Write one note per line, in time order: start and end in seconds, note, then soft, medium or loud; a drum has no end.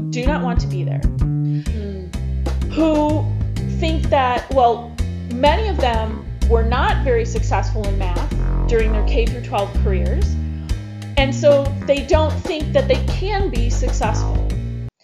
0.00 0.22 D#3 medium
0.22 0.56 F3 loud
0.22 closed hi-hat soft
0.57 1.00 C#3 medium
0.70 closed hi-hat soft
1.02 1.19 C3 medium
1.02 closed hi-hat soft
1.19 1.57 D3 medium
1.19 closed hi-hat soft
1.66 2.13 D#2 medium
1.66 ride medium
2.13 2.60 C2 medium
2.13 hi-hat pedal medium
2.13 ride medium
2.46 snare medium
2.46 ride soft
2.61 3.08 G1 medium
2.61 ride medium
2.78 snare soft
2.93 snare soft
3.09 3.55 G#1 medium
3.09 ride medium
3.41 kick soft
3.56 4.03 C2 medium
3.56 hi-hat pedal medium
3.56 ride medium
3.88 ride medium
4.03 4.34 F2 medium
4.03 ride medium
4.36 muted upright bass stroke soft
4.36 snare soft
4.51 4.97 D#2 medium
4.51 ride medium
4.98 5.45 F2 medium
4.98 hi-hat pedal medium
4.98 ride medium
5.30 ride soft
5.46 5.93 C#2 medium
5.46 ride medium
5.79 snare medium
5.93 6.10 D#2 medium
5.93 ride medium
6.10 6.26 C#2 medium
6.26 6.41 A#1 medium
6.41 6.88 C2 medium
6.41 hi-hat pedal medium
6.41 ride medium
6.73 kick medium
6.89 7.36 A#1 medium
6.89 ride medium
7.36 7.83 G#1 medium
7.36 ride medium
7.84 8.31 F#1 medium
7.84 hi-hat pedal medium
7.84 ride medium
8.01 snare soft
8.16 snare soft
8.16 ride soft
8.31 8.78 F1 medium
8.31 ride medium
8.79 9.26 G#1 medium
8.79 ride medium
9.27 9.73 A#1 medium
9.27 hi-hat pedal medium
9.27 ride medium
9.58 ride medium
9.74 10.21 C2 medium
9.74 hi-hat pedal medium
10.06 ride soft
10.21 10.68 D#2 medium
10.21 ride medium
10.69 11.16 G#2 medium
10.69 hi-hat pedal medium
10.69 ride medium
11.02 ride soft
11.17 11.64 A#2 medium
11.17 ride medium
11.50 snare medium
11.65 11.81 G2 medium
11.65 ride medium
11.81 11.97 F2 medium
11.97 12.12 D2 medium
11.97 ride medium
12.12 12.43 F2 medium
12.12 hi-hat pedal medium
12.28 snare soft
12.45 muted upright bass stroke soft
12.45 snare soft
12.45 ride soft
12.60 13.07 C2 medium
12.60 ride medium
12.77 snare soft
12.93 snare soft
13.08 13.54 F1 medium
13.08 snare soft
13.08 ride medium
13.40 kick medium
13.55 14.02 G1 medium
13.55 hi-hat pedal medium
13.55 ride medium
13.71 snare soft
13.87 snare soft
14.02 14.50 G#1 medium
14.02 ride medium
14.35 kick medium
14.50 14.89 A#1 medium
14.50 ride medium